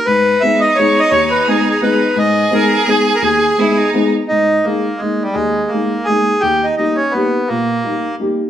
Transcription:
0.06 G#2 D#4 B4
0.41 G#3 B3 D#4 G#4 E5
0.60 D#5
0.75 G#3 B3 D#4 G#4 C#5
1.00 D#5
1.11 D#2 C#5
1.31 B4
1.48 G#3 B3 D#4 G#4
1.70 G#4
1.81 G#3 B3 D#4 G#4 B4
2.16 G#2 G#4 D#5
2.51 G#3 B3 D#4 G#4 A#4
2.87 G#3 B3 D#4 G#4
3.15 A#4
3.22 D#2 G#4
3.58 G#3 B3 D#4 E4 G#4
3.78 D#4
3.93 G#3 B3 D#4 G#4
4.28 G#2 D#4
4.64 G#3 A#3 D#4 G#4
4.97 G#3
5.01 G#3 A#3 D#4 G#4
5.22 G3
5.33 D#2 G#3
5.68 A#3
5.72 G#3 A#3 D#4 G#4
6.05 G#3 A#3 D#4 G#4
6.09 G#4
6.41 D#2 G4
6.64 D#4
6.77 G3 A#3 D#4 G4
6.96 C#4
7.11 G3 A#3 B3
7.16 D#4 G4
7.47 A#2 A#3
7.84 G3 A#3 D#4 G4
8.20 G3 A#3 D#4 G4

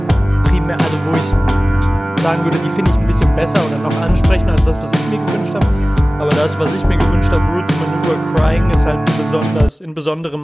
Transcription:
Already playing: A2 D3 F3
0.09 G1 G2, kick, closed hi-hat
0.44 D3, kick, shaker
0.79 G2, snare, closed hi-hat
1.13 G2, shaker
1.32 F1
1.48 G2, closed hi-hat
1.82 shaker
2.16 D3, snare, closed hi-hat
2.51 F3, shaker
2.86 G1 A2, kick, closed hi-hat
3.21 D3, kick, shaker
3.55 A2, snare, closed hi-hat
3.89 A2, closed hi-hat, shaker
4.08 F1
4.24 A2, kick, closed hi-hat
4.58 kick, closed hi-hat, shaker
4.93 D3, snare, closed hi-hat
5.27 F3, shaker
5.61 G1 G2, kick, closed hi-hat
5.96 D3, kick, shaker
6.31 G2, snare, closed hi-hat
6.65 G2, shaker
6.84 F1
7.00 G2, closed hi-hat
7.33 shaker
7.68 D3, snare, closed hi-hat
8.03 F3, shaker
8.37 G1 A2, kick, closed hi-hat
8.72 D3, kick, shaker
9.06 A2, snare, closed hi-hat
9.41 A2, shaker
9.60 F1, kick

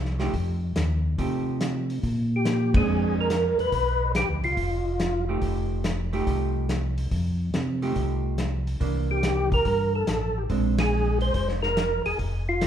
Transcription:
Already playing: C2
0.05 snare
0.19 F3 A3 D#4 G4, snare, open hi-hat
0.33 F2, kick, open hi-hat
0.76 D#2, snare, closed hi-hat
1.18 C3 F3 A3 D#4 G4, kick, open hi-hat
1.61 snare, closed hi-hat
1.90 open hi-hat
2.03 A#2, kick, open hi-hat
2.36 G4
2.45 snare, closed hi-hat
2.74 G#3 C4 D4 G#4, kick, ride
2.88 F2
3.21 A#4
3.30 snare, closed hi-hat
3.59 F2 B4, open hi-hat
3.72 B1, kick, open hi-hat
4.15 G4, snare, closed hi-hat
4.29 D2
4.43 C2 F4, open hi-hat
4.57 F1, kick, open hi-hat
5.00 snare, closed hi-hat
5.28 F3 A3 D#4 G4
5.42 F1, kick, open hi-hat
5.84 snare, closed hi-hat
6.13 F3 A3 D#4 G4, open hi-hat
6.27 C2, kick, open hi-hat
6.69 snare, closed hi-hat
6.98 open hi-hat
7.11 F2, kick, open hi-hat
7.54 C3, snare, closed hi-hat
7.82 F3 A3 D#4 G4, open hi-hat
7.96 C2, kick, open hi-hat
8.38 snare, closed hi-hat
8.67 open hi-hat
8.80 C2 E3 A#3 D4, kick, open hi-hat
9.11 G4
9.23 snare, closed hi-hat
9.52 A#4, kick, open hi-hat
9.65 G2 A#4, kick, open hi-hat
9.95 A4
10.07 A1, snare, closed hi-hat
10.38 G4
10.50 A#1 G#3 C4 D4, kick, open hi-hat
10.78 G#4, snare, ride
11.21 C5, open hi-hat
11.34 F1 C5, kick, open hi-hat
11.48 snare
11.62 A#4, snare
11.77 snare, closed hi-hat
12.06 F1 G#4, open hi-hat
12.19 F1, kick, open hi-hat
12.49 F4
12.61 snare, closed hi-hat

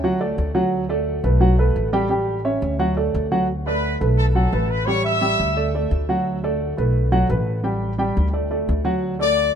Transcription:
Already playing: D2
0.04 F#3 F#4 F#5
0.20 A3 A4 D5
0.38 D2
0.55 F#3 F#4 F#5
0.89 A3 A4 D5
1.24 B1 A3 A4 B4
1.40 F#3 F#4 F#5
1.58 A3 A4 B4
1.76 A1
1.93 G3 G4 G5
2.10 G3 G4 G5
2.45 C#4 C#5 E5
2.62 D2
2.79 F#3 F#4 F#5
2.97 A3 A4 D5
3.14 D2
3.32 F#3 F#4 F#5
3.66 A3 A4 B4 D5 B5
4.01 B1 A3 A4 B4
4.18 A4 A5
4.34 F#3 F#4 A4 F#5 A5
4.52 A1 A3 A4 B4
4.69 B4 B5
4.86 G3 G4 C#5 G5 C#6
5.04 E5 E6
5.21 G3 G4 G5
5.40 D2
5.57 A3 A4 D5
5.75 A3 A4 D5
5.91 D2
6.09 F#3 F#4 F#5
6.44 A3 A4 D5
6.77 B1 A3 A4 B4
7.12 F#3 F#4 F#5
7.29 A1 A3 A4 B4
7.64 G3 G4 G5
7.98 G3 G4 G5
8.17 D2
8.33 A3 A4 D5
8.51 A3 A4 D5
8.69 D2
8.85 F#3 F#4 F#5
9.19 A3 A4 D5 D6

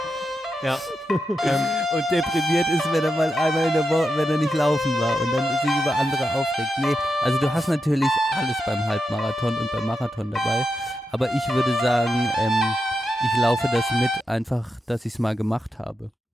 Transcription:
Already playing: C5
0.44 F5
0.52 D5, high woodblock
1.10 high woodblock
1.38 F5
2.23 G5, high woodblock
2.79 D5, high woodblock
3.07 F5
3.34 G5, high woodblock
3.64 F5
3.92 D5
4.48 C5, high woodblock
5.09 high woodblock
5.37 F5
5.67 G5, high woodblock
5.94 A5
6.10 G5
6.22 F5
6.53 G5
6.83 D5, high woodblock
7.43 high woodblock, low woodblock
8.02 A5, high woodblock
8.32 G5
8.60 F5
8.90 D5
9.19 D5, high woodblock
9.77 high woodblock
10.35 G5, high woodblock
11.21 F5
11.49 D5, high woodblock
11.79 F5
12.06 G5, high woodblock
12.34 A5
12.48 A5
12.61 G5, high woodblock
13.03 A5
13.17 A5
13.61 F5
13.75 G5, high woodblock

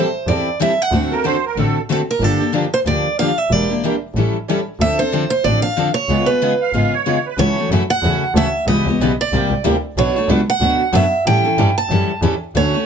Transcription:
Already playing: C5
0.27 E2 E3 G3 C4 E4 A4 D5
0.60 E3 G3 C4 E4 A4 E5
0.82 F#5
0.91 D2 D3 A3 C4 F#4 A4
1.12 C4 F#4 A4 A#4
1.24 D3 A3 C4 F#4 A4 C5
1.45 A#4
1.56 A1 D3 A3 C4 F#4 A4
1.89 D3 A3 C4 F#4 A4
2.11 A#4
2.20 G1 D3 F3 A#3 D4 G4
2.24 A4
2.40 A#3 D4 G4
2.52 D3 F3 A#3 D4 G4
2.74 C5
2.86 D2 D3 F3 A#3 D4 G4 D5
3.19 D3 F3 A#3 D4 G4 F5
3.38 E5
3.51 E1 E3 G3 A#3 D4 E4 G4 A#4 D5
3.70 A#3 D4 G4
3.84 E3 G3 A#3 D4 E4 G4 A#4
4.14 A1 E3 G3 C#4 E4 A4
4.49 E3 G3 C#4 E4 A4
4.79 D2 D3 F3 C4 D4 A4 E5
4.99 C4 D4 A4 C5
5.12 D3 F3 C4 D4 A4
5.30 C5
5.44 A1 D3 F3 C4 D4 A4 D5
5.62 F5
5.76 D3 F3 C4 D4 A4
5.94 C#5
6.09 C#2 C#3 G#3 B3 F4 G#4
6.26 B3 F4 G#4 B4
6.42 C#3 G#3 B3 F4 G#4
6.61 F5
6.72 G#1 C#3 G#3 B3 F4 G#4
6.94 C#5
7.06 C#3 G#3 B3 F4 G#4
7.26 B4
7.38 C#2 C#3 E3 F#3 A3 C#4 E4 F#4 A4 C#5
7.58 A3 C#4 F#4
7.69 F#2 C#3 E3 F#3 A3 C#4 E4 F#4 A4
7.90 F#5
8.02 E2 C#3 E3 F#3 A3 C#4 E4 F#4 A4
8.34 D2 C#3 E3 F#3 A3 C#4 E4 F#4 A4 E5
8.66 C#2 C#3 E3 G3 B3 C#4 E4 G4 B4 D#5
8.86 C#2 C#4 G4
8.90 B3
8.99 B1 C#3 E3 G3 B3 C#4 E4 G4 B4
9.21 D5
9.32 C2 C3 G3 A#3 E4 G4
9.50 C2
9.63 D2 C3 G3 A#3 E4 G4
9.97 B1 B2 F#3 A3 D4 F#4 B4 C#5
10.16 A3 D4 F#4
10.28 C#2 B2 F#3 A3 D4 F#4 B4
10.50 F#5
10.60 D2 B2 F#3 A3 D4 F#4 B4
10.93 F#2 B2 F#3 A3 D4 F#4 B4 E5
11.25 A2 E3 G3 C#4 E4 A4 G5
11.44 C#4 E4 A4
11.57 G2 E3 G3 C#4 E4 A4
11.78 A5
11.89 F#2 E3 G3 C#4 E4 A4
12.22 E2 E3 G3 C#4 E4 A4
12.55 D2 D3 F#3 A3 C#4 F#4 A4 C#5
12.74 A3 C#4 F#4

